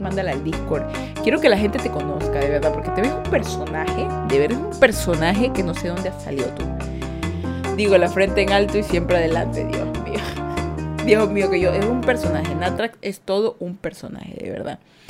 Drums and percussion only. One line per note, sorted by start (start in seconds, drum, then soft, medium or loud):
0.11 high bongo medium
0.11 maracas medium
0.32 high bongo soft
0.32 high timbale medium
0.32 maracas medium
0.53 high bongo medium
0.53 low bongo medium
0.53 high timbale medium
0.53 claves medium
0.53 maracas medium
0.73 high bongo soft
0.73 maracas soft
0.94 high bongo medium
0.94 high timbale medium
0.94 claves medium
0.94 maracas medium
1.16 high timbale medium
1.16 maracas medium
1.36 high bongo medium
1.36 maracas medium
1.58 maracas soft
1.78 high bongo medium
1.78 high timbale medium
1.78 claves medium
1.78 maracas medium
2.00 high timbale medium
2.21 high bongo medium
2.21 low bongo medium
2.21 maracas medium
2.42 high timbale medium
2.42 claves medium
2.42 maracas soft
2.62 high bongo medium
2.62 high timbale medium
2.62 maracas medium
3.04 high bongo medium
3.04 high timbale medium
3.04 claves medium
3.04 maracas medium
3.25 high bongo soft
3.25 high timbale medium
3.25 maracas soft
3.46 high bongo medium
3.46 maracas medium
3.67 high bongo soft
3.67 high timbale medium
3.87 high bongo medium
3.87 low bongo medium
3.87 high timbale medium
3.87 claves medium
3.87 maracas medium
4.09 high bongo soft
4.09 maracas soft
4.30 high bongo medium
4.30 high timbale medium
4.30 claves medium
4.30 maracas medium
4.51 high timbale medium
4.51 maracas medium
4.71 high bongo medium
4.71 maracas medium
4.93 maracas soft
5.13 high bongo medium
5.13 high timbale medium
5.13 claves medium
5.13 maracas medium
5.35 high timbale medium
5.35 maracas medium
5.55 high bongo medium
5.55 low bongo medium
5.55 low timbale medium
5.55 maracas medium
5.76 high timbale medium
5.76 claves medium
5.76 maracas soft
5.97 high bongo medium
5.97 high timbale medium
5.97 maracas medium
6.19 maracas medium
6.38 high bongo medium
6.38 high timbale medium
6.38 claves medium
6.38 maracas medium
6.60 high bongo soft
6.60 high timbale medium
6.60 maracas soft
6.80 high bongo medium
6.80 maracas medium
7.02 high bongo medium
7.02 high timbale medium
7.02 maracas medium
7.23 low bongo medium
7.23 high timbale medium
7.23 low timbale medium
7.23 claves medium
7.23 maracas medium
7.44 low bongo medium
7.44 maracas soft
7.64 high bongo medium
7.64 high timbale medium
7.64 claves medium
7.64 maracas medium
7.85 high timbale medium
7.85 maracas medium
8.06 high bongo medium
8.06 maracas medium
8.28 maracas soft
8.48 high bongo medium
8.48 high timbale medium
8.48 claves medium
8.48 maracas medium
8.69 high timbale medium
8.69 maracas medium
8.90 high bongo medium
8.90 low bongo medium
8.90 maracas medium
9.11 high timbale medium
9.11 claves medium
9.11 maracas soft
9.31 high bongo medium
9.31 high timbale medium
9.31 maracas medium
9.53 maracas medium
9.73 high bongo medium
9.73 high timbale medium
9.73 claves medium
9.73 maracas medium
9.94 high bongo soft
9.94 high timbale medium
9.94 maracas soft
10.15 high bongo medium
10.15 maracas medium
10.36 high bongo soft
10.36 high timbale medium
10.57 high bongo medium
10.57 low bongo medium
10.57 high timbale medium
10.57 low timbale medium
10.57 claves medium
10.57 maracas medium
10.78 high bongo soft
10.78 maracas soft
10.98 high bongo medium
10.98 high timbale medium
10.98 claves medium
10.98 maracas medium
11.20 high timbale medium
11.20 maracas medium
11.40 high bongo medium
11.40 maracas medium
11.62 maracas soft
11.82 high bongo medium
11.82 high timbale medium
11.82 claves medium
11.82 maracas medium
12.03 high timbale medium
12.23 high bongo medium
12.23 low bongo medium
12.23 low timbale medium
12.23 maracas medium
12.45 high timbale medium
12.45 claves medium
12.45 maracas soft
12.65 high bongo medium
12.65 high timbale medium
12.65 maracas medium